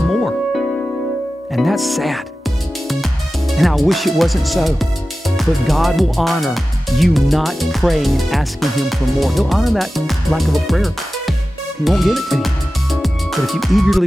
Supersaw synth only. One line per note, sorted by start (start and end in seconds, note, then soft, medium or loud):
2.46 2.58 B4 loud
2.90 3.02 C#5 medium
3.20 3.32 D#5 medium
3.49 3.61 C#5 medium
3.93 4.18 E5 medium
4.23 4.64 E5 loud
4.81 4.94 E5 loud
5.26 5.38 C#5 medium
5.55 5.67 C#5 medium
5.84 5.97 E5 medium
6.28 6.53 F#5 medium
6.87 7.00 C#5 medium
7.17 7.29 B4 loud
7.60 7.73 C#5 medium
7.90 8.02 E5 medium
8.19 8.32 B4 medium
8.64 8.88 C#5 medium
8.93 9.35 C#5 medium
9.52 9.64 D#5 loud
9.96 10.08 C#5 medium
10.25 10.38 C#5 medium
10.55 10.67 D#5 medium
10.69 10.82 C#5 medium
11.14 11.26 B4 medium
11.28 11.41 C#5 medium
11.58 11.70 C#5 medium